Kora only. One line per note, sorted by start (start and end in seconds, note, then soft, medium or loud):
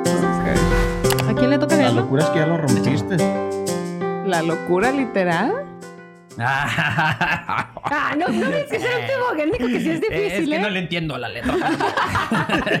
0.00 0.62 C4 medium
0.00 0.55 F4 medium
0.00 0.22 G4 medium
0.00 1.04 A4 medium
0.00 0.47 B4 medium
0.05 1.10 F3 medium
0.22 1.63 G4 medium
0.56 1.86 F4 medium
0.56 0.70 B4 medium
0.71 1.94 B4 medium
1.04 2.41 C3 medium
1.37 2.20 D4 medium
1.70 2.41 G3 medium
1.87 3.38 F4 medium
2.20 2.42 C4 medium
2.20 3.88 D4 medium
2.36 3.25 B4 medium
2.69 3.73 G2 medium
2.86 4.18 A4 medium
3.19 3.73 G3 medium
3.19 3.34 C5 medium
3.35 4.57 C5 medium
3.68 5.31 F3 medium
4.01 4.83 G4 medium
4.34 5.88 C4 medium
4.51 5.74 B4 medium
4.84 5.82 F4 medium
4.84 5.49 G4 medium
5.00 6.31 A4 medium
5.32 6.36 F3 medium
5.49 6.91 G4 medium
5.82 7.14 F4 medium
5.82 5.97 B4 medium
5.98 7.21 B4 medium
6.31 7.67 C3 medium
6.64 7.47 D4 medium
6.97 7.67 G3 medium
7.14 8.65 F4 medium
7.47 7.69 C4 medium
7.47 9.15 D4 medium
7.63 8.51 B4 medium
7.95 8.99 G2 medium
8.12 9.44 A4 medium
8.45 8.99 G3 medium
8.45 8.61 C5 medium
8.61 9.80 C5 medium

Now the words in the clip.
Ok. ¿A quién le toca La leerlo? locura es que ya lo rompiste. La locura literal. Ah, no, no me que ser último. Él dijo que sí es Es difícil, que ¿eh? no le entiendo la letra.